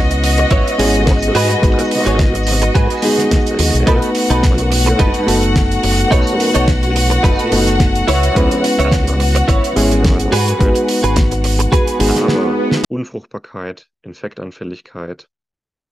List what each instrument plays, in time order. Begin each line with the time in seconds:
Already playing: fingered electric bass C#2, reed electric piano G#3 B3 C#4 E4 B4, string section F#4 D#5
0.10 muted clean electric guitar stroke, closed hi-hat
0.23 muted clean electric guitar stroke, open hi-hat
0.37 muted clean electric guitar stroke, closed hi-hat
0.50 fingered electric bass G#1, clean electric guitar E4 B4 C#5, kick, closed hi-hat
0.67 closed hi-hat
0.78 fingered electric bass G#1, reed electric piano G#3 B3 C#4 E4 G#4, open hi-hat
0.94 closed hi-hat
1.07 kick, snare, closed hi-hat
1.22 closed hi-hat
1.35 fingered electric bass G#2, clean electric guitar F#4 G#4 B4, open hi-hat
1.50 closed hi-hat
1.62 fingered electric bass G#1, reed electric piano G#3 B3 D#4 F#4 B4, kick, closed hi-hat
1.79 closed hi-hat
1.91 open hi-hat
2.06 fingered electric bass G#1, clean electric guitar F#4 G#4 C#5, closed hi-hat
2.19 kick, snare, closed hi-hat
2.34 muted clean electric guitar stroke, closed hi-hat
2.47 muted clean electric guitar stroke, open hi-hat
2.62 muted clean electric guitar stroke, closed hi-hat
2.75 fingered electric bass G#2, clean electric guitar F#4 G#4 B4, kick, closed hi-hat
2.90 closed hi-hat
3.02 reed electric piano G#3 B3 D#4 F#4 G#4, open hi-hat
3.18 snare, closed hi-hat
3.31 kick, snare, closed hi-hat
3.47 closed hi-hat
3.59 fingered electric bass D#2, muted clean electric guitar stroke, open hi-hat
3.74 fingered electric bass B1, closed hi-hat
3.86 fingered electric bass B1, reed electric piano A3 B3 D#4 F#4 B4, clean electric guitar D#4 A4 B4, string section F#4 F#5, kick, closed hi-hat
4.02 closed hi-hat
4.15 open hi-hat
4.30 fingered electric bass B1, clean electric guitar D#4 A4 B4, closed hi-hat
4.43 kick, snare, closed hi-hat
4.58 muted clean electric guitar stroke, closed hi-hat
4.71 muted clean electric guitar stroke, open hi-hat
4.86 muted clean electric guitar stroke, closed hi-hat
4.99 fingered electric bass F#1, clean electric guitar D#4 A4 B4, kick, closed hi-hat
5.14 closed hi-hat
5.27 fingered electric bass F#1, reed electric piano A3 B3 D#4 F#4 A4, open hi-hat
5.43 closed hi-hat
5.56 kick, snare, closed hi-hat
5.71 closed hi-hat
5.83 fingered electric bass F#1, muted clean electric guitar stroke, open hi-hat
5.99 closed hi-hat
6.11 fingered electric bass B1, reed electric piano A3 B3 D#4 F#4 B4, clean electric guitar D#4 A4 C#5, kick, closed hi-hat
6.27 closed hi-hat
6.40 open hi-hat
6.54 fingered electric bass B1, clean electric guitar D#4 A4 C#5, closed hi-hat
6.68 kick, snare, closed hi-hat
6.82 muted clean electric guitar stroke, closed hi-hat
6.95 muted clean electric guitar stroke, open hi-hat
7.10 muted clean electric guitar stroke, closed hi-hat
7.23 fingered electric bass F#1, clean electric guitar D#4 A4 B4, kick, closed hi-hat
7.39 closed hi-hat
7.52 fingered electric bass F#1, reed electric piano A3 B3 D#4 F#4 A4, open hi-hat
7.67 snare, closed hi-hat
7.80 kick, snare, closed hi-hat
7.95 closed hi-hat
8.08 fingered electric bass C#2, clean electric guitar E4 B4 C#5, open hi-hat
8.23 closed hi-hat
8.35 fingered electric bass C#2, reed electric piano G#3 B3 C#4 E4 B4, kick, closed hi-hat
8.51 closed hi-hat
8.64 open hi-hat
8.79 fingered electric bass C#2, clean electric guitar E4 B4 C#5, closed hi-hat
8.92 kick, snare, closed hi-hat
9.07 muted clean electric guitar stroke, closed hi-hat
9.20 muted clean electric guitar stroke, open hi-hat
9.35 muted clean electric guitar stroke, closed hi-hat
9.48 fingered electric bass G#1, clean electric guitar E4 B4 C#5, kick, closed hi-hat
9.64 closed hi-hat
9.76 fingered electric bass G#1, reed electric piano G#3 B3 C#4 E4 G#4, open hi-hat
9.91 closed hi-hat
10.04 kick, snare, closed hi-hat
10.19 closed hi-hat
10.32 fingered electric bass G#2, clean electric guitar F#4 G#4 B4, open hi-hat
10.48 closed hi-hat
10.59 fingered electric bass G#1, reed electric piano G#3 B3 D#4 F#4 B4, kick, closed hi-hat
10.75 closed hi-hat
10.89 open hi-hat
11.03 fingered electric bass G#1, clean electric guitar F#4 G#4 B4, closed hi-hat
11.16 kick, snare, closed hi-hat
11.31 muted clean electric guitar stroke, closed hi-hat
11.44 muted clean electric guitar stroke, open hi-hat
11.59 muted clean electric guitar stroke, closed hi-hat
11.72 clean electric guitar F#4 G#4 B4, kick, closed hi-hat, swell
11.87 closed hi-hat
11.99 fingered electric bass G#1, reed electric piano G#3 B3 D#4 F#4 G#4, open hi-hat
12.16 snare, closed hi-hat
12.28 snare
12.71 snare